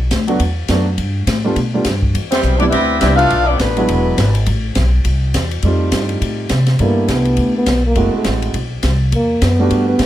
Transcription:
Already playing: B1
0.11 D2, kick, snare, hi-hat pedal, ride
0.28 F#3 A3 B3 D4 F#4, ride
0.40 E2, kick, ride
0.68 F#2 F#3 A3 B3 D4 F#4, kick, snare, hi-hat pedal, ride
0.98 G2, kick, ride
1.27 A2, kick, snare, hi-hat pedal, ride
1.44 G3 A3 B3 D4 F4
1.56 B2, kick, ride
1.74 G3 A3 B3 D4 F4
1.85 G2, kick, snare, hi-hat pedal, ride
2.03 kick
2.14 E2, ride
2.30 E3 G3 B3 C4 E4 C5, snare, ride
2.43 B1, hi-hat pedal
2.58 G3 B3 C4 D4 E4 G4 D5, ride
2.70 D2 G3 B3 C4 E4 G4 B4 E5, kick, ride
3.00 C2 G3 B3 C4 D4 E4 G4 B4 E5, kick, snare, hi-hat pedal, ride
3.16 A3 D4 F4 A4 B4 F5, ride
3.30 B1, kick, ride
3.45 F3 A3 B3 D4 F4 A4 D5
3.57 A1 D3 F3 A3 B3 D4 F4 B4, kick, snare, hi-hat pedal, ride
3.77 F#3 G#3 B3 D4 E4, ride
3.88 E1, kick, ride
4.18 G#1, kick, snare, hi-hat pedal, ride
4.35 ride
4.46 A1, kick, ride
4.75 B1, kick, snare, hi-hat pedal, ride
5.05 C2, kick, ride
5.34 E2, kick, snare, hi-hat pedal, ride
5.51 ride
5.62 F2 G3 A3 C4 D#4 F4, kick, ride
5.92 G2, kick, snare, hi-hat pedal, ride
6.09 ride
6.21 A2, kick, ride
6.49 C3, kick, snare, hi-hat pedal, ride
6.67 snare, ride
6.79 G2 G3 A3 A#3 B3 D4 E4, kick, ride
7.08 C2 B3, kick, snare, hi-hat pedal, ride
7.25 ride
7.37 D2, kick, ride
7.58 B3
7.66 B1, kick, snare, hi-hat pedal, ride
7.87 A#3
7.95 F#1 G#3 A3 C4 E4 F#4, kick, ride
8.14 A3, muted upright bass stroke
8.24 A1, kick, snare, hi-hat pedal, ride
8.42 ride
8.54 B1, kick, ride
8.83 C2, kick, snare, hi-hat pedal, ride
9.12 E2 A#3, kick, ride
9.42 F#2 B3, kick, snare, hi-hat pedal, ride
9.59 G3 A3 B3 D4 F#4
9.71 G2, kick, ride
9.89 B3
9.99 A2, kick, snare, hi-hat pedal, ride

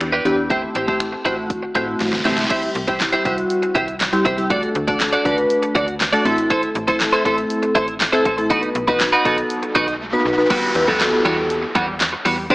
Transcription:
0.00 E2, finger snap, muted clean electric guitar stroke, closed hi-hat
0.12 D4 G4 B4
0.25 E2 B3 D4 E4 G4 B4, closed hi-hat
0.38 muted clean electric guitar stroke
0.50 A3 C4 E4 G4 C5, kick, closed hi-hat
0.63 muted clean electric guitar stroke
0.75 A1 E4 G4 C5, closed hi-hat
0.87 A3 C4 E4 G4 C5, kick
1.00 finger snap, muted clean electric guitar stroke, closed hi-hat
1.13 muted clean electric guitar stroke
1.25 A1 A3 C4 E4 F#4 G4 C5, kick, closed hi-hat
1.38 muted clean electric guitar stroke
1.50 kick, closed hi-hat
1.63 muted clean electric guitar stroke
1.75 A2 A3 C4 E4 F#4 G4 C5, kick, closed hi-hat
1.88 muted clean electric guitar stroke
2.00 A1, muted clean electric guitar stroke, snare, closed hi-hat
2.07 snare
2.13 muted clean electric guitar stroke, snare
2.19 snare
2.25 A1 A3 C4 E4 G4 C5, snare, closed hi-hat
2.32 snare
2.38 muted clean electric guitar stroke, snare
2.44 snare
2.50 G3 C4 E4 G4 C5, kick, closed hi-hat, crash
2.63 muted clean electric guitar stroke, closed hi-hat
2.75 C2, muted clean electric guitar stroke, closed hi-hat
2.88 G3 C4 E4 G4 C5, kick, closed hi-hat
3.00 muted clean electric guitar stroke, snare, clap, closed hi-hat
3.13 E4 G4 C5, closed hi-hat
3.25 C2 G3 C4 E4 F#4 G4 C5, kick, closed hi-hat
3.38 muted clean electric guitar stroke, closed hi-hat
3.50 closed hi-hat
3.63 muted clean electric guitar stroke, closed hi-hat
3.75 C2 E4 G4 C5, kick, closed hi-hat
3.88 muted clean electric guitar stroke, closed hi-hat
4.00 muted clean electric guitar stroke, snare, clap, closed hi-hat
4.13 G3 C4 E4 G4, muted clean electric guitar stroke, closed hi-hat
4.25 C2 E4 G4 C5, kick, closed hi-hat
4.38 G3 C4 E4 G4, muted clean electric guitar stroke, closed hi-hat
4.50 A3 D4 F#4 A4 D5, kick, closed hi-hat
4.63 muted clean electric guitar stroke, closed hi-hat
4.75 D2, muted clean electric guitar stroke, closed hi-hat
4.88 A3 D4 F#4 A4 D5, kick, closed hi-hat
5.00 muted clean electric guitar stroke, snare, clap, closed hi-hat
5.13 F#4 A4 D5, closed hi-hat
5.25 D2 A3 D4 F#4 A4 B4 D5, kick, closed hi-hat
5.38 muted clean electric guitar stroke, closed hi-hat
5.50 closed hi-hat
5.63 muted clean electric guitar stroke, closed hi-hat
5.75 D2 F#4 A4 D5, kick, closed hi-hat
5.88 muted clean electric guitar stroke, closed hi-hat
6.00 muted clean electric guitar stroke, snare, clap, closed hi-hat
6.13 A3 D4 F#4 A4 D5, closed hi-hat
6.25 A1 A3 C4 E4 A4 C5, closed hi-hat
6.38 muted clean electric guitar stroke, closed hi-hat
6.50 E4 A4 C5, kick, closed hi-hat
6.63 muted clean electric guitar stroke, closed hi-hat
6.75 A1, muted clean electric guitar stroke, closed hi-hat
6.88 A3 C4 E4 A4 C5, kick, closed hi-hat
7.00 muted clean electric guitar stroke, snare, clap, closed hi-hat
7.13 E4 A4 C5, closed hi-hat
7.25 A1 A3 C4 E4 A4 C5, kick, closed hi-hat
7.38 muted clean electric guitar stroke, closed hi-hat
7.50 closed hi-hat
7.63 muted clean electric guitar stroke, closed hi-hat
7.75 A1 E4 A4 C5, kick, closed hi-hat
7.88 muted clean electric guitar stroke, closed hi-hat
8.00 muted clean electric guitar stroke, snare, clap, closed hi-hat
8.12 A3 C4 E4 A4 C5, closed hi-hat
8.25 A1 E4 A4 C5, kick, closed hi-hat
8.38 A3 C4 E4 A4, muted clean electric guitar stroke, closed hi-hat
8.50 B3 D#4 F#4 B4, kick, closed hi-hat, riser
8.63 muted clean electric guitar stroke, closed hi-hat
8.75 B1, muted clean electric guitar stroke, closed hi-hat
8.88 B3 D#4 F#4 B4, kick, closed hi-hat
9.00 muted clean electric guitar stroke, snare, clap, closed hi-hat
9.12 D#4 F#4 B4, closed hi-hat
9.25 B1 B3 D#4 F#4 A4 B4, kick, closed hi-hat
9.38 muted clean electric guitar stroke, closed hi-hat
9.50 closed hi-hat
9.63 muted clean electric guitar stroke, closed hi-hat
9.75 B1 D#4 F#4 B4, kick, closed hi-hat
9.88 muted clean electric guitar stroke, closed hi-hat
10.13 B3 D#4 F#4 B4
10.25 B1
10.38 B3 D#4 F#4 B4
10.50 G3 B3 E4 F#4 G4 B4, kick, closed hi-hat, crash, downlifter
10.75 E2 B3 E4 F#4 G4 B4, muted clean electric guitar stroke, closed hi-hat
10.88 G3 B3 E4 F#4 G4 A4, kick
11.00 snare, clap, closed hi-hat
11.13 muted clean electric guitar stroke
11.25 E2 G3 B3 F#4, closed hi-hat
11.38 muted clean electric guitar stroke
11.50 closed hi-hat
11.63 muted clean electric guitar stroke
11.75 E2 G3 B3 F#4, kick, closed hi-hat
11.88 muted clean electric guitar stroke
12.00 muted clean electric guitar stroke, snare, clap, closed hi-hat
12.13 muted clean electric guitar stroke
12.25 E2 G3 B3 F#4, open hi-hat
12.38 muted clean electric guitar stroke
12.50 C4 D4 G4 A4 C5, kick, closed hi-hat

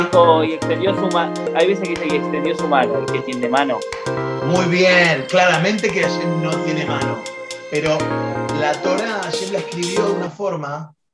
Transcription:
Already playing: C5 C6
0.13 A#2 C#4 D#4 G#4 A#4 D#5, closed hi-hat
0.24 A#2 C#4 D#4 G#4 A#4 C#5
0.62 A#2 C#4 D#4 G#4 A#4 D#5, closed hi-hat
0.87 A#2 C#4 D#4 G#4 A#4 C5
0.97 F3 D#4 F4 G#4 D#5
1.11 closed hi-hat
1.22 C5 C6
1.36 closed hi-hat
1.47 A#4
1.60 closed hi-hat
1.85 closed hi-hat
1.96 finger snap
2.10 F3 D#4 F4 G#4 C5, closed hi-hat
2.45 A#4
2.59 F3 D#4 F4 G#4 C5, closed hi-hat
2.83 G#4
2.94 C3 E4 G4 A#4 C5
3.08 C3 E4 G4 A#4 C5, closed hi-hat
3.33 closed hi-hat
3.43 A#4
3.57 closed hi-hat
3.82 closed hi-hat
3.93 finger snap
4.06 C3 E4 G4 A#4 C5, closed hi-hat
4.17 C3 E4 G4 A#4 E5
4.42 C3 E4 G4 A#4 C5
4.55 C3 E4 G4 A#4 C5, closed hi-hat
4.91 E4 G4 A#4 C5
5.05 closed hi-hat
5.29 closed hi-hat
5.54 closed hi-hat
5.78 closed hi-hat
5.89 finger snap
6.03 F3 D#4 F4 G#4 C5, closed hi-hat
6.52 F3 D#4 F4 G#4 C5, closed hi-hat
6.88 A#2 C#4 D#4 G#4 A#4 C5
7.01 A#2 C#4 D#4 G#4 A#4 C5, closed hi-hat
7.26 closed hi-hat
7.51 closed hi-hat
7.75 closed hi-hat
7.86 finger snap
8.00 A#2 C#4 D#4 G#4 A#4 D#5, finger snap, closed hi-hat
8.10 A#2 C#4 D#4 G#4 A#4 C#5, swell
8.35 A#2 C#4 D#4 G#4 A#4 C5
8.49 A#2 C#4 D#4 G#4 A#4 C5, closed hi-hat
8.74 closed hi-hat
8.84 C#4 D#4 G#4 A#4 C5
8.98 closed hi-hat
9.09 A#4 A#5, closed hi-hat, riser
9.23 closed hi-hat
9.33 A#4, closed hi-hat, open hi-hat
9.47 snare, closed hi-hat
9.57 snare, closed hi-hat
9.72 snare, closed hi-hat
9.82 closed hi-hat, open hi-hat
9.96 F3 D#4 F4 G#4 C5, snare, closed hi-hat
10.07 closed hi-hat

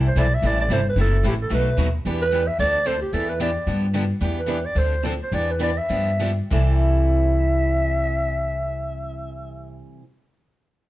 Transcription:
Already playing: C2
0.08 C5
0.15 B1 C3 E3 G3 C4 E4 A4 D5
0.34 E5
0.42 A1 C3 E3 G3 C4 E4 A4
0.46 D5
0.61 D5
0.69 G1 C3 E3 G3 C4 E4 A4
0.73 C5
0.89 B4
0.96 F#1 C3 E3 F#3 A3 C4 E4 F#4 A4
1.01 A4
1.23 A1 C3 E3 F#3 A3 C4 E4 F#4 A4
1.28 G4
1.42 A4
1.50 B1 B2 F#3 A3 D#4 F#4 B4
1.54 B4
1.77 D#2 B2 F#3 A3 D#4 F#4 B4
2.05 E2 E3 B3 D4 G4 B4
2.22 B4
2.33 E3 B3 D4 G4 B4
2.47 E5
2.58 D2 D3 F3 C4 D4 A4 D5
2.86 D3 F3 C4 D4 A4 C5
3.01 G4
3.13 E2 E3 B3 D4 G4 A4 B4
3.29 B4
3.40 E3 B3 D4 G4 B4 D5
3.67 G2 D3 F3 B3 D4 G4
3.93 D3 F3 B3 D4 G4
4.21 E2 E3 B3 D4 G4 B4
4.39 B4
4.47 E3 B3 D4 G4 B4
4.65 D5
4.75 D2 D3 F3 C4 D4 A4 C5
5.03 D3 F3 C4 D4 A4
5.23 C5
5.32 E2 E3 B3 D4 G4 B4 D5
5.51 B4
5.59 E3 B3 D4 G4 B4
5.63 D5
5.78 E5
5.89 G2 D3 F3 B3 D4 G4
6.19 D3 F3 B3 D4 G4
6.51 C2 C3 E3 G3 C4 E4 A4 E5

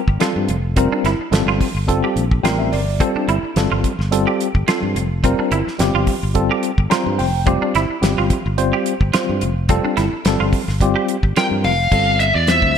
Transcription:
0.08 G1, kick
0.20 G3 C4 F4 A4, muted fingered electric bass stroke, snare, closed hi-hat
0.36 G2
0.49 F1, closed hi-hat
0.76 G3 C4 F4 A#4, kick, closed hi-hat
0.92 D4, muted fingered electric bass stroke
1.04 G1 E4, snare, closed hi-hat
1.19 muted fingered electric bass stroke
1.31 G1 G3 C4 F4 A4, snare, closed hi-hat
1.46 G1 F4
1.61 kick, open hi-hat
1.75 G1
1.87 G3 C4 F4 A4, kick, closed hi-hat
2.04 G4
2.16 A#1, closed hi-hat
2.31 kick
2.43 A1 G3 C4 F4 A#4 G5, snare, closed hi-hat
2.59 E5
2.72 G1 D5, open hi-hat
3.00 G3 C4 F4 A4, kick, closed hi-hat
3.15 D4, muted fingered electric bass stroke
3.28 G1 E4, closed hi-hat
3.43 muted fingered electric bass stroke
3.56 G1 G3 C4 F4 A4, snare, closed hi-hat
3.71 G1 F4
3.84 kick, closed hi-hat
3.99 G1, snare
4.11 G3 C4 F4 A4, closed hi-hat
4.27 G4
4.40 closed hi-hat
4.55 G1, kick
4.68 G3 C4 F4 A4, muted fingered electric bass stroke, snare, closed hi-hat
4.83 G2
4.95 F1, closed hi-hat
5.24 G3 C4 F4 A#4, kick, closed hi-hat
5.39 D4, muted fingered electric bass stroke
5.52 G1 E4, closed hi-hat
5.67 muted fingered electric bass stroke, snare
5.78 G1 G3 C4 F4 G4, snare, closed hi-hat
5.94 G1 F4
6.07 kick, open hi-hat
6.23 G1
6.34 G3 C4 F4 A4, kick, closed hi-hat
6.51 G4
6.63 closed hi-hat
6.78 G1, kick
6.90 G3 C4 F4 C5 A#5, snare, closed hi-hat
7.06 G2
7.19 F1 G5, open hi-hat
7.45 G3 C4 F4 G4, kick, closed hi-hat
7.62 D4
7.75 G1 E4, snare, closed hi-hat
7.90 muted fingered electric bass stroke
8.01 G1 G3 C4 F4 G4, snare, closed hi-hat
8.18 G1 F4
8.30 kick, closed hi-hat
8.46 G1
8.57 G3 C4 F4 C5, closed hi-hat
8.73 G4
8.86 closed hi-hat
9.01 G1, kick
9.13 G3 C4 F4 C5, snare, closed hi-hat
9.29 G2
9.41 F1, closed hi-hat
9.69 G3 C4 F4 A4, kick, closed hi-hat
9.85 D4, muted fingered electric bass stroke
9.97 G1 E4, snare, closed hi-hat
10.13 muted fingered electric bass stroke
10.25 G1 G3 C4 F4 A4, snare, closed hi-hat
10.40 G1 F4
10.53 kick, open hi-hat
10.68 G1, snare
10.81 G3 C4 F4 G4, kick, closed hi-hat
10.96 G4
11.09 closed hi-hat
11.23 G1, kick
11.36 G3 C4 F4 A#4 G5, snare, closed hi-hat
11.51 G2
11.64 F1 F5, open hi-hat
11.92 G1 G3 C4 F4 A4, kick, crash
12.20 E5, closed hi-hat
12.35 E2 D5
12.47 G3 C4 F4 C5 E5, snare, closed hi-hat
12.62 D2, kick

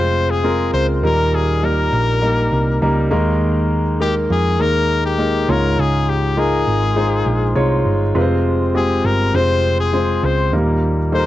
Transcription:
Already playing: F1 C3 G#3 C4 F4 C5
0.30 G#4
0.44 G#3 C4 F4 A#4
0.74 C#2 C5
1.03 D#2 A#2 G3 A#3 D#4 A#4
1.35 G#4
1.63 G3 A#3 D#4 A#4
1.93 A#1
2.22 G3 A#3 D#4 A#4
2.52 C2
2.82 C#2 G3 A#3 D#4 A#4
3.11 D#2 D#3 G#3 A#3 D#4 A#4
4.00 G#3 A#3 D#4 G4 A#4
4.30 F2 G#4
4.59 D#2 G#3 A#3 D#4 A#4
5.06 G4
5.18 G#3 A#3 D#4 A#4
5.49 C#2 G#2 G#3 D#4 F4 A#4 C#5
5.78 C#2 G#4
6.09 G4
6.37 G#3 D#4 F4 G#4 A#4
6.67 G#1
6.96 G#3 D#4 F4 C5
7.26 A#1
7.55 C2 G#3 D#4 F4 C#5
7.85 G1
8.15 F1 C3 G#3 C4 F4 B4
8.22 C5
8.74 G#3 C4 F4 G4 G#4
9.05 G1 A#4
9.34 F1 G#3 C4 F4 C5
9.80 G#4
9.93 G#3 C4 F4 C5
10.23 C#2 C5
10.53 D#2 A#2 G3 A#3 D#4 A#4
11.12 G3 A#3 D#4 A4 C5
11.19 A#4

